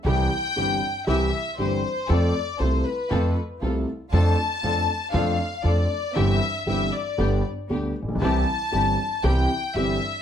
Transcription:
<<
  \new Staff \with { instrumentName = "Violin section" } { \time 4/4 \key c \major \tempo 4 = 117 g''2 e''4 c''4 | d''4 c''8 b'4 r4. | a''2 f''4 d''4 | e''4 e''8 d''4 r4. |
a''2 g''4 e''4 | }
  \new Staff \with { instrumentName = "String section" } { \time 4/4 \key c \major <c' e' g'>8 r8 <c' e' g'>8 r8 <c' e' g'>8 r8 <c' e' g'>8 r8 | <c' f' a'>8 r8 <c' f' a'>8 r8 <c' f' a'>8 r8 <c' f' a'>8 r8 | <d' f' a'>8 r8 <d' f' a'>8 r8 <d' f' a'>8 r8 <d' f' a'>8 r8 | <c' e' g'>8 r8 <c' e' g'>8 r8 <b d' g'>8 r8 <b d' g'>8 r8 |
<c' e' g'>8 r8 <c' e' g'>8 r8 <c' e' g'>8 r8 <c' e' g'>8 r8 | }
  \new Staff \with { instrumentName = "Grand piano" } { \clef bass \time 4/4 \key c \major <c, c e g c' g'>8 r8 <g,, g, e g c' g'>8 r8 <c, c e g c' g'>8 r8 <g,, g, e g c' g'>8 r8 | <f, f a c' a'>8 r8 <c, c f a c' a'>8 r8 <f, f a c' a'>8 r8 <c, c f a c' a'>8 r8 | <f, f a d' a'>8 r8 <f, f a d' a'>8 r8 <f, f a d' a'>8 r8 <f, f a d' a'>8 r8 | <g,, g, e g c' g'>8 r8 <g,, g, e g c' g'>8 r8 <g,, g, d g b g'>8 r8 <d, d g b g'>8 r32 a,,32 bes,,32 b,,32 |
<c, c e g c' g'>8 r8 <g,, g, e g c' g'>8 r8 <c, c e g c' g'>8 r8 <g,, g, e g c' g'>8 r8 | }
  \new Staff \with { instrumentName = "Upright bass" } { \clef bass \time 4/4 \key c \major c,16. r8 r32 g,,16. r8 r32 c,16. r8 r32 g,,16. r8 r32 | f,16. r8 r32 c,16. r8 r32 f,16. r8 r32 c,16. r8 r32 | f,16. r8 r32 f,16. r8 r32 f,16. r8 r32 f,16. r8 r32 | g,,16. r8 r32 g,,16. r8 r32 g,,16. r8 r32 d,16. r16 a,,32 bes,,32 b,,32 |
c,16. r8 r32 g,,16. r8 r32 c,16. r8 r32 g,,16. r8 r32 | }
>>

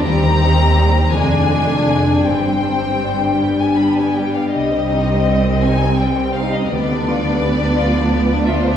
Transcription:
<<
  \new Staff \with { instrumentName = "Violin section" } { \time 6/8 \key c \minor \tempo 4. = 55 bes''4. aes''4. | g''4.~ g''16 aes''16 b''16 aes''16 g''16 f''16 | ees''4. aes''8 g''8 f''16 ees''16 | d''2~ d''8 e''32 d''32 c''32 d''32 | }
  \new Staff \with { instrumentName = "Harp" } { \time 6/8 \key c \minor ees8 ees'8 <ees' c''>8 f8 d'8 <d' d''>8 | g,8 c'8 <d' d''>8 g,8 b8 <d' d''>8 | c8 g8 c''8 ees''8 c''8 ees'8 | d8 f8 b'8 f''8 b'8 f'8 | }
  \new Staff \with { instrumentName = "Violin section" } { \time 6/8 \key c \minor << { g'4. aes'4. | c''4. g'4.~ | g'2. | b'2. | } \\ { g16 c'16 ees'16 c'16 g16 c'16 aes16 d'16 aes16 d'16 aes16 d'16 | g16 c'16 d'16 c'16 g16 c'16 g16 b16 d'16 b16 g16 b16 | g16 c'16 ees'16 c'16 g16 c'16 ees'16 c'16 g16 c'16 ees'16 c'16 | b16 d'16 f'16 d'16 b16 d'16 f'16 d'16 b16 d'16 f'16 d'16 | } >> }
  \new Staff \with { instrumentName = "Viola section" } { \time 6/8 \key c \minor << { c'4. d'4. | c'4. b4 r8 | c'2. | b2. | } \\ { g4. d4. | g2.~ | g2.~ | g4. f4. | } >> }
  \new Staff \with { instrumentName = "Cello section" } { \clef bass \time 6/8 \key c \minor ees,4. f,4. | g,2~ g,8 r8 | c,2. | d,2. | }
  \new Staff \with { instrumentName = "Double bass section" } { \clef bass \time 6/8 \key c \minor ees,4. f,,4. | g,,2~ g,,8 r8 | c,2. | d,2. | }
>>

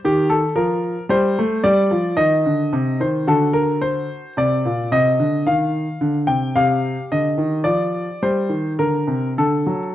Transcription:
<<
  \new Staff \with { instrumentName = "Grand piano" } { \time 3/4 \key c \dorian \tempo 4 = 55 << { g'16 a'16 bes'8 c''8 d''8 ees''8. c''16 | a'16 bes'16 c''8 d''8 ees''8 f''8. g''16 | f''8 ees''8 d''8 c''8 bes'8 a'8 | } \\ { r2. | fis'2 r4 | g'2 r4 | } >> }
  \new Staff \with { instrumentName = "Grand piano" } { \clef bass \time 3/4 \key c \dorian ees8 f8 g16 a16 g16 f16 ees16 d16 c16 ees16 | d4 c16 bes,16 c16 d16 ees8 d16 c16 | c8 d16 ees16 f8 g16 ees16 d16 c16 d16 fis16 | }
>>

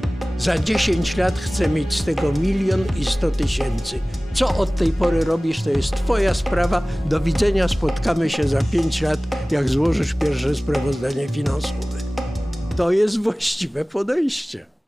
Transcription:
<<
  \new Staff \with { instrumentName = "Ambient pad" } { \time 4/4 \key b \dorian \tempo 4 = 168 <b d' fis' d''>1~ | <b d' fis' d''>1 | <fis e' fis' cis''>1~ | <fis e' fis' cis''>1~ |
<fis e' fis' cis''>1~ | <fis e' fis' cis''>1 | <b d' fis' d''>1~ | <b d' fis' d''>1~ |
<b d' fis' d''>1 | }
  \new Staff \with { instrumentName = "Synth texture" } { \time 4/4 \key b \dorian <gis gis'>1~ | <gis gis'>1~ | <gis gis'>1~ | <gis gis'>1~ |
<gis gis'>1~ | <gis gis'>1 | r1 | r1 |
r1 | }
  \new Staff \with { instrumentName = "808-style bass" } { \clef bass \time 4/4 \key b \dorian b,,2~ b,,8 a,,4 b,,16 r16 | b,,2~ b,,8 fis,,8 r8 d,16 b,,16 | fis,,2~ fis,,8 r8 e,,16 r16 fis,,16 r16 | fis,,2~ fis,,8 r4. |
fis,,2~ fis,,8 e,,4 fis,,16 r16 | fis,,2~ fis,,8 r4 gis,,16 cis,16 | b,,2~ b,,8 r8 a,,16 r16 b,,16 r16 | b,,2~ b,,8 r4. |
b,,2~ b,,8 a,,4 b,,16 r16 | }
  \new DrumStaff \with { instrumentName = "Drums" } \drummode { \time 4/4 bd8 <hho sn>8 r16 hho16 <hh bd>8 <hho sn>16 toml16 hh16 hh16 r16 toml16 hh8 | r8 <hho bd sn>8 r16 hho16 <hh bd>8 sn16 toml16 hh16 hh16 r8 <hh toml>8 | bd8 <hho sn>8 r16 hho16 <hh bd>8 <hho sn>16 toml16 hh16 hh16 r16 toml16 hh8 | r8 <hho bd sn>8 r16 hho16 <hh bd>8 sn16 toml16 hh16 hh16 r8 <hh toml>8 |
bd8 sn8 r16 hho16 <hh bd>8 <hho sn>16 toml16 hh16 hh16 r16 toml8. | r8 <hho bd sn>8 r16 hho16 <hh bd>8 sn16 toml16 hh16 hh16 tommh16 sn16 <hh toml>16 toml16 | <cymc hh bd>8 <hho sn>32 hh16. hh16 hho16 hh8 <hh sn>16 toml16 hh8 hh16 toml16 <hh bd>16 hho16 | hh8 <hho sn>32 hh16. hh16 hho16 hh8 <hh sn>16 toml16 hh8 hh8 <hh toml>8 |
<hh bd>8 <hho sn>32 hh16. hh16 hho16 hh8 <hh sn>16 toml16 hh8 hh16 toml16 <hh bd>16 hho16 | }
>>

